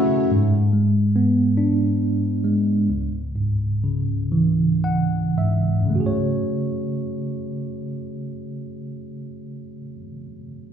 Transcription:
Already playing: string section F#2 A3 C#5, tine electric piano F#2 C#3 A3 C#4 F#4 E5 F#5, clean electric guitar E4 G#4 A4
0.32 tine electric piano G#2
0.73 tine electric piano G#3
1.16 tine electric piano B3
1.57 tine electric piano D4
2.44 tine electric piano G#3
2.90 tine electric piano C#2
3.36 tine electric piano G#2
3.84 tine electric piano C#3
4.32 tine electric piano E3
4.84 tine electric piano F#5
5.38 tine electric piano G#2 E5
5.81 tine electric piano F#2
5.85 tine electric piano C#3
5.90 tine electric piano A3
5.95 tine electric piano F#4
6.00 tine electric piano G#4
6.06 tine electric piano C#5

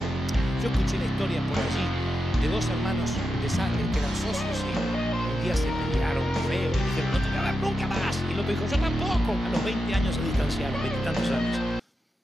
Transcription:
Already playing: fingered electric bass F1, distorted electric guitar F2 C3 F3
0.34 fingered electric bass C2, distorted electric guitar C3 G3 C4, kick
0.56 snare
0.74 fingered electric bass C1, distorted electric guitar C2 G2 C3, kick, crash
1.53 fingered electric bass F1, distorted electric guitar F2 C3 F3, snare, crash
2.34 fingered electric bass D#1, distorted electric guitar D#2 A#2 D#3, kick, crash
3.13 fingered electric bass C1, distorted electric guitar C2 G2 C3, snare
3.34 high tom
3.53 fingered electric bass A#1, distorted electric guitar A#2 F3 A#3, mid tom
3.74 floor tom
3.93 fingered electric bass C1, distorted electric guitar C2 G2 C3, kick, crash
4.34 lead electric guitar D#5
4.54 lead electric guitar C5, snare
4.73 fingered electric bass A#1, distorted electric guitar A#2 F3 A#3, crash
4.77 snare
4.95 lead electric guitar D#5
5.13 lead electric guitar C5
5.53 fingered electric bass D#1, distorted electric guitar D#2 A#2 D#3, lead electric guitar A#4, kick, crash
5.93 fingered electric bass F1, distorted electric guitar F2 C3 F3, kick
6.34 snare, crash
6.73 fingered electric bass C2, distorted electric guitar C3 G3 C4, lead electric guitar G4, kick, crash
7.13 fingered electric bass C1, distorted electric guitar C2 G2 C3, lead electric guitar G4, kick, crash
7.76 snare
7.93 fingered electric bass F1, distorted electric guitar F2 C3 F3, snare, crash
8.73 fingered electric bass D#1, distorted electric guitar D#2 A#2 D#3, kick, crash
9.13 fingered electric bass A#1, distorted electric guitar A#2 F3 A#3, kick
9.54 snare, crash
9.94 fingered electric bass D#1, distorted electric guitar D#2 A#2 D#3, kick
10.33 fingered electric bass C1, distorted electric guitar C2 G2 C3, kick, crash
10.74 lead electric guitar D#5
10.94 lead electric guitar C5
11.14 fingered electric bass A#1, distorted electric guitar A#2 F3 A#3, snare, crash
11.34 lead electric guitar D#5
11.54 lead electric guitar C5

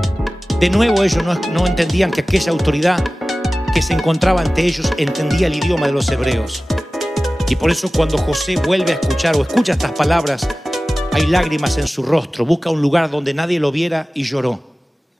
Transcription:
Already playing: 808-style bass F#2, grand piano F#3 A3 C#4 E4 G#4, sub drop
0.03 kick, open hi-hat
0.19 808-style bass E1, grand piano F#3 A3 C#4 E4 G#4
0.27 cross-stick
0.42 closed hi-hat
0.50 808-style bass C#2, grand piano F#3 A3 C#4 E4 G#4, open hi-hat
0.65 closed hi-hat
0.73 grand piano F#3 A3 C#4 E4 G#4, kick, closed hi-hat
0.89 synth pluck F#5
0.96 synth pluck F#5, open hi-hat
1.12 808-style bass F#1, grand piano F#3 A3 C#4 E4 G#4, closed hi-hat
1.20 cross-stick
1.35 grand piano F#3 A3 C#4 E4 G#4
1.43 grand piano F#3 A3 C#4 E4 G#4, synth pluck A5, open hi-hat
1.58 808-style bass F#1, closed hi-hat
1.66 synth pluck F#5, closed hi-hat
1.82 open hi-hat
1.90 kick, open hi-hat
2.05 grand piano F#3 A3 C#4 E4 G#4
2.13 cross-stick
2.28 808-style bass F#1, kick, closed hi-hat
2.36 grand piano F#3 A3 C#4 E4 G#4, open hi-hat
2.52 closed hi-hat
2.59 grand piano B3 D4 F#4 A4 C#5, kick, closed hi-hat
2.83 open hi-hat
2.98 808-style bass B1, grand piano B3 D4 F#4 A4 C#5, closed hi-hat
3.06 cross-stick
3.21 grand piano B3 D4 F#4 A4 C#5
3.29 grand piano B3 D4 F#4 A4 C#5, synth pluck F#5, finger snap, open hi-hat
3.44 808-style bass B1, synth pluck F#5, closed hi-hat
3.52 synth pluck A5, closed hi-hat
3.68 808-style bass F#1, synth pluck A5
3.75 synth pluck A5, kick, open hi-hat
3.91 808-style bass A1, grand piano B3 D4 F#4 A4 C#5, synth pluck F#5
3.99 synth pluck F#5, cross-stick
4.14 closed hi-hat
4.22 808-style bass F#1, grand piano B3 D4 F#4 A4 C#5, open hi-hat
4.38 closed hi-hat
4.45 grand piano B3 D4 F#4 A4 C#5, kick, closed hi-hat
4.61 closed hi-hat
4.69 open hi-hat
4.84 808-style bass B1, grand piano B3 D4 F#4 A4 C#5, closed hi-hat
4.92 cross-stick
5.07 grand piano B3 D4 F#4 A4 C#5, finger snap
5.15 grand piano B3 D4 F#4 A4 C#5, open hi-hat
5.30 808-style bass B1, synth pluck F#5, closed hi-hat
5.38 closed hi-hat
5.54 open hi-hat
5.62 synth pluck A5, kick, open hi-hat
5.77 grand piano B3 D4 F#4 A4 C#5, synth pluck A5
5.85 cross-stick
6.00 kick, closed hi-hat
6.08 808-style bass C#2, grand piano B3 D4 F#4 A4 C#5, synth pluck E5, open hi-hat
6.23 synth pluck E5, closed hi-hat
6.31 grand piano C#4 E4 G#4 B4 D#5, kick, closed hi-hat, shaker
6.47 shaker
6.55 open hi-hat, shaker
6.70 808-style bass C#2, grand piano C#4 E4 G#4 B4 D#5, closed hi-hat, shaker
6.78 cross-stick, shaker
6.93 grand piano C#4 E4 G#4 B4 D#5, shaker
7.01 grand piano C#4 E4 G#4 B4 D#5, synth pluck G#4, finger snap, open hi-hat, shaker
7.16 808-style bass C#2, synth pluck G#4, closed hi-hat, shaker
7.24 synth pluck B4, closed hi-hat, shaker
7.40 808-style bass G#1, synth pluck B4, shaker
7.48 kick, open hi-hat, shaker
7.63 808-style bass B1, grand piano C#4 E4 G#4 B4 D#5, shaker
7.71 cross-stick, shaker
7.86 closed hi-hat, shaker
7.94 808-style bass G#1, grand piano C#4 E4 G#4 B4 D#5, open hi-hat, shaker
8.10 closed hi-hat, shaker
8.17 grand piano C#4 E4 G#4 B4 D#5, kick, closed hi-hat, shaker
8.33 synth pluck C#5, shaker
8.41 synth pluck C#5, open hi-hat, shaker
8.56 808-style bass C#2, grand piano C#4 E4 G#4 B4 D#5, closed hi-hat, shaker
8.64 cross-stick, shaker
8.79 grand piano C#4 E4 G#4 B4 D#5, shaker
8.87 grand piano C#4 E4 G#4 B4 D#5, synth pluck E5, open hi-hat, shaker
9.03 808-style bass C#2, closed hi-hat, shaker
9.10 synth pluck C#5, closed hi-hat, shaker
9.26 open hi-hat, shaker
9.34 kick, open hi-hat, shaker
9.49 grand piano C#4 E4 G#4 B4 D#5, shaker
9.57 cross-stick, shaker
9.72 808-style bass C#2, kick, closed hi-hat, shaker
9.80 grand piano E4 G4 B4 D5 F#5, open hi-hat, shaker
9.96 closed hi-hat, shaker
10.03 grand piano E4 G4 B4 D5 F#5, kick, closed hi-hat, shaker
10.19 shaker
10.27 open hi-hat, shaker
10.42 808-style bass E1, grand piano E4 G4 B4 D5 F#5, closed hi-hat, shaker
10.50 cross-stick, shaker
10.65 grand piano E4 G4 B4 D5 F#5, shaker
10.73 grand piano E4 G4 B4 D5 F#5, synth pluck B4, open hi-hat, shaker
10.89 808-style bass E1, synth pluck B4, closed hi-hat, shaker
10.96 synth pluck D5, closed hi-hat, shaker
11.12 808-style bass E2, synth pluck D5, shaker
11.20 synth pluck D5, kick, open hi-hat, shaker
11.35 808-style bass D1, grand piano E4 G4 B4 D5 F#5, synth pluck B4, shaker
11.43 synth pluck B4, cross-stick, shaker
11.59 closed hi-hat, shaker
11.66 808-style bass B1, grand piano E4 G4 B4 D5 F#5, open hi-hat, shaker
11.82 closed hi-hat, shaker

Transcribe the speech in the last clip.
De nuevo ellos no, entendían que aquella autoridad que se encontraba ante ellos entendía el idioma de los hebreos. Y por eso cuando José vuelve a escuchar o escucha estas palabras, hay lágrimas en su rostro, busca un lugar donde nadie lo viera y lloró.